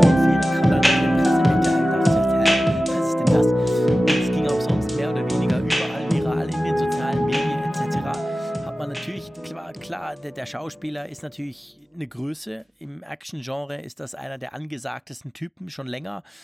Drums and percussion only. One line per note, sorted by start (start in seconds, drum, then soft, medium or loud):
0.03 kick loud
0.03 closed hi-hat medium
0.43 closed hi-hat medium
0.64 kick medium
0.84 clap loud
1.25 closed hi-hat medium
1.45 kick medium
1.64 closed hi-hat medium
2.05 kick medium
2.05 closed hi-hat medium
2.46 clap loud
2.46 closed hi-hat medium
2.67 kick medium
2.86 closed hi-hat medium
3.27 kick loud
3.27 closed hi-hat medium
3.67 closed hi-hat medium
3.88 kick medium
4.09 clap loud
4.49 closed hi-hat medium
4.69 kick medium
4.89 closed hi-hat medium
5.30 closed hi-hat medium
5.50 kick loud
5.71 clap loud
5.71 closed hi-hat medium
6.11 kick loud
6.11 closed hi-hat medium
6.52 closed hi-hat medium
6.92 closed hi-hat medium
7.13 kick medium
7.33 clap loud
7.74 closed hi-hat medium
7.94 kick medium
8.14 closed hi-hat medium
8.55 kick medium
8.55 closed hi-hat medium
8.96 clap loud
8.96 closed hi-hat medium
9.16 kick medium
9.35 closed hi-hat medium
9.76 kick loud
9.76 closed hi-hat medium
10.16 closed hi-hat medium
10.98 closed hi-hat medium
11.38 closed hi-hat medium
11.79 closed hi-hat medium
12.20 closed hi-hat medium
12.59 snare loud
12.59 closed hi-hat medium
12.59 open hi-hat medium
12.73 closed hi-hat medium
12.81 snare loud
12.87 closed hi-hat soft